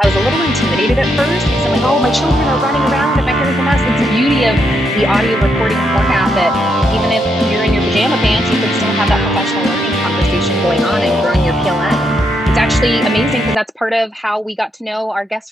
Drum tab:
CC |----------------|----------------|----------------|----------------|
HH |o-o-o-o-o-o-o-o-|o-o-o-o-o-o-o-o-|o-o-o-o-o-o-o-o-|o-o-o-o-o-o-o-o-|
SD |----o-------o--o|----o-------o---|----o-------o---|----o-------o---|
BD |o-----o---o-----|o-----o---o-----|o-----o---o-----|o-----o---o-----|

CC |x---------------|----------------|
HH |--o-o-o-o-o-o-o-|o-o-o-o-o-o-o-o-|
SD |----o-------o--o|----o-------o--o|
BD |o-------o-------|o-----o-o-o-----|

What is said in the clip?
I was a little intimidated at first because I'm like, oh, my children are running around and my hair is a mess. That's the beauty of the audio recording format that even if you're in your pajama pants, you can still have that professional learning conversation going on and growing your PLN. And it's actually amazing because that's part of how we got to know our guest